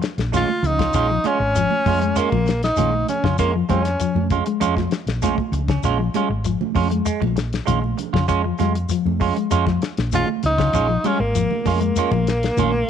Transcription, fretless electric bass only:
0.18 0.43 A#1 medium
0.63 0.88 C#2 medium
0.94 1.19 A#1 medium
1.24 muted fretless electric bass stroke soft
1.40 1.65 G#1 medium
1.86 2.11 F2 medium
2.16 muted fretless electric bass stroke soft
2.32 2.70 A#1 medium
2.78 3.03 A#1 medium
3.24 3.61 F2 medium
3.69 3.94 F2 medium
4.15 4.40 F2 medium
4.61 4.86 F2 medium
5.06 5.32 A#1 medium
5.52 5.77 C#2 medium
5.83 6.09 A#1 medium
6.15 muted fretless electric bass stroke soft
6.29 6.55 G#1 medium
6.75 7.00 F2 medium
7.07 muted fretless electric bass stroke soft
7.21 7.59 A#1 medium
7.68 7.93 A#1 medium
8.14 8.51 F2 medium
8.60 8.85 F2 medium
9.05 9.30 F2 medium
9.52 9.77 F2 medium
9.98 10.23 A#1 medium
10.44 10.68 C#2 medium
10.73 10.98 A#1 medium
11.04 muted fretless electric bass stroke soft
11.19 11.45 G#1 medium
11.65 11.90 F2 medium
11.96 muted fretless electric bass stroke soft
12.11 12.49 A#1 medium
12.57 12.82 A#1 medium

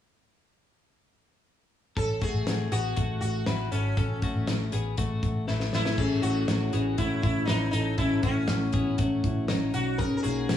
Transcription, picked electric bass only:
1.97 2.18 A1 medium
2.34 2.45 A1 medium
2.46 2.67 A1 medium
2.72 2.93 A1 medium
2.97 3.18 A1 medium
3.22 3.43 A1 medium
3.47 3.68 A1 medium
3.72 3.93 G#1 medium
3.98 4.18 A1 medium
4.36 4.46 A1 medium
4.48 4.68 A1 medium
4.74 4.94 A1 medium
4.98 5.19 A1 medium
5.23 5.44 A1 medium
5.49 5.69 A1 medium
5.74 5.94 A1 medium
5.98 6.19 A1 loud
6.23 6.44 A1 medium
6.48 6.69 A1 medium
6.74 6.94 A1 medium
6.99 7.19 A1 medium
7.24 7.44 A1 medium
7.49 7.70 A1 medium
7.73 7.94 A1 medium
7.98 8.19 A1 loud
8.23 8.44 A1 medium
8.49 8.69 A1 medium
8.74 8.94 A1 medium
8.99 9.20 A1 medium
9.24 9.45 A1 medium
9.50 9.70 A1 medium
9.75 10.16 B1 medium
10.25 10.45 B1 medium
10.50 10.56 B1 medium

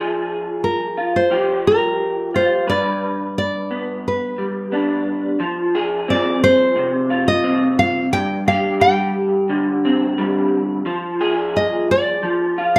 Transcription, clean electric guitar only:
0.00 1.30 F3 medium
0.00 1.27 G#4 medium
0.97 1.27 F4 soft
1.31 2.67 F3 medium
1.31 2.67 G4 medium
2.34 2.63 F4 soft
2.67 5.40 G2 medium
2.67 5.36 B4 medium
3.71 4.71 B3 soft
4.38 5.36 G3 soft
4.72 5.36 B3 soft
4.72 5.40 D4 soft
5.40 8.13 F3 medium
5.75 8.09 G#4 medium
6.08 7.42 C4 medium
6.76 8.12 C3 medium
7.10 8.08 F4 medium
7.44 8.08 C4 medium
8.13 10.86 G2 medium
8.48 10.86 G4 medium
8.80 10.17 G3 medium
9.49 10.82 D3 medium
9.85 10.82 C4 medium
10.18 10.82 G3 medium
10.86 12.22 F3 medium
11.21 12.79 G#4 medium
12.23 12.79 F3 medium
12.58 12.79 F4 medium

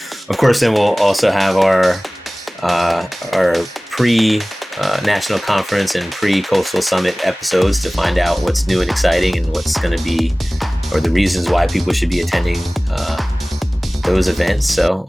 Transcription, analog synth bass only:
7.72 7.79 A#1 medium
7.83 7.90 A#1 medium
7.94 8.01 A#1 medium
8.15 8.22 A#1 medium
8.26 8.33 A#1 loud
8.37 8.44 A#1 medium
8.58 8.65 A#1 medium
8.69 8.76 A#2 loud
8.80 8.87 A#1 loud
9.01 9.08 A#1 medium
9.12 9.19 A#1 loud
9.22 9.29 A#1 loud
9.44 9.51 D#2 medium
9.55 9.62 D#2 medium
9.65 9.72 D#2 medium
9.87 9.94 D#2 medium
9.97 10.05 D#2 loud
10.08 10.15 D#2 medium
10.30 10.37 D#2 medium
10.40 10.47 D#1 loud
10.51 10.58 D#2 medium
10.72 10.79 D#2 medium
10.83 10.90 D#2 loud
10.94 11.01 D#2 medium
11.15 11.22 F2 medium
11.26 11.33 F2 loud
11.37 11.44 F2 medium
11.58 11.65 F2 medium
11.69 11.76 F2 medium
11.80 11.87 F2 medium
12.01 12.08 F2 medium
12.12 12.19 F1 loud
12.22 12.30 F2 medium
12.44 12.51 F2 medium
12.55 12.62 F2 loud
12.65 12.72 F2 medium
12.87 12.94 D2 medium
12.97 13.05 D2 loud
13.08 13.15 D2 medium
13.30 13.37 D2 medium
13.40 13.47 D2 loud
13.51 13.58 D2 medium
13.73 13.80 D2 medium
13.83 13.90 D1 loud
13.94 14.01 D2 medium
14.15 14.22 D2 medium
14.26 14.33 D2 loud
14.37 14.44 D2 loud
14.58 14.65 A#1 medium
14.69 14.76 A#1 medium
14.80 14.87 A#1 medium

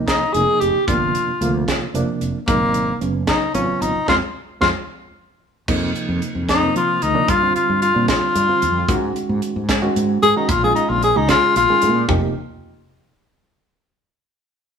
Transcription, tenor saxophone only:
0.07 0.35 D#4 medium
0.33 0.62 G#4 medium
0.60 0.86 G4 medium
0.87 1.64 F4 medium
2.47 2.97 A#3 medium
3.28 3.53 D#4 medium
3.55 3.83 C#4 medium
3.81 4.08 D#4 medium
4.09 4.15 F4 medium
4.61 4.68 F4 medium
6.49 6.75 D#4 medium
6.77 7.04 F4 medium
7.03 7.31 D#4 medium
7.30 7.55 F4 medium
7.55 7.81 F4 medium
7.82 8.08 F4 medium
8.09 9.12 F4 medium
10.23 10.35 G#4 loud
10.37 10.51 D#4 medium
10.49 10.62 F4 loud
10.64 10.75 G#4 loud
10.75 10.91 D#4 medium
10.89 11.02 F4 medium
11.04 11.18 G#4 loud
11.17 11.29 D#4 medium
11.30 11.55 F4 loud
11.57 12.08 F4 loud

